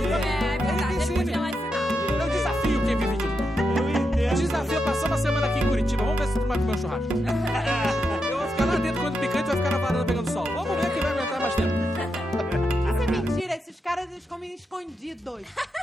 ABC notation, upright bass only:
X:1
M:4/4
L:1/8
Q:1/4=161
K:Edor
V:1 name="Upright bass" clef=bass
G,,,3 D,,2 D,, E,,2- | E,,3 B,,,3 A,,,2- | A,,,3 E,,3 D,,2- | D,,3 A,,,3 G,,,2- |
G,,,3 D,,3 A,,,2- | A,,,3 E,,3 B,,,2- | B,,,3 F,,2 F,, E,,2- | E,,3 E,,3 =F,,2- |
=F,,3 =C,,3 G,,,2 |]